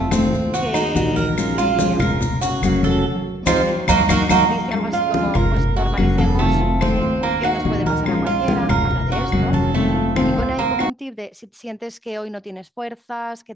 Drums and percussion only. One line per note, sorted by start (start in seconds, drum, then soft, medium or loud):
0.11 high conga loud
0.11 claves medium
0.11 maracas medium
0.33 high conga soft
0.33 maracas soft
0.54 high conga soft
0.54 maracas medium
0.74 high conga soft
0.74 claves medium
0.74 maracas medium
0.96 high conga medium
0.96 maracas medium
1.17 high conga medium
1.17 maracas soft
1.38 high conga soft
1.38 claves medium
1.38 maracas medium
1.58 high conga soft
1.58 maracas medium
1.79 high conga medium
1.79 maracas medium
2.00 low conga medium
2.00 claves medium
2.00 maracas soft
2.21 high conga soft
2.21 low conga medium
2.21 maracas medium
2.41 high conga soft
2.41 maracas medium
2.62 high conga soft
2.62 claves medium
2.62 maracas medium
2.83 high conga medium
2.83 maracas soft
3.46 high conga loud
3.46 claves loud
3.46 maracas loud
3.88 high conga loud
3.88 claves medium
3.88 maracas loud
4.09 high conga medium
4.09 claves loud
4.09 maracas loud
4.29 high conga loud
4.29 claves medium
4.29 maracas loud
4.72 high conga soft
4.72 claves medium
4.94 high conga soft
5.14 high conga loud
5.34 low conga medium
5.34 claves medium
5.56 high conga soft
5.56 low conga medium
5.78 high conga soft
5.98 high conga soft
5.98 claves medium
6.19 high conga medium
6.41 high conga soft
6.61 high conga soft
6.81 high conga loud
6.81 claves medium
7.04 high conga soft
7.24 high conga soft
7.43 high conga soft
7.43 claves medium
7.65 high conga medium
7.86 high conga medium
8.06 high conga soft
8.06 claves medium
8.28 high conga soft
8.48 high conga loud
8.69 low conga medium
8.69 claves medium
8.91 high conga soft
8.91 low conga medium
9.11 high conga soft
9.32 high conga soft
9.32 claves medium
9.53 high conga medium
9.75 high conga soft
9.96 high conga soft
10.16 high conga medium
10.16 claves medium
10.39 high conga soft
10.59 high conga soft
10.79 high conga soft
10.79 claves medium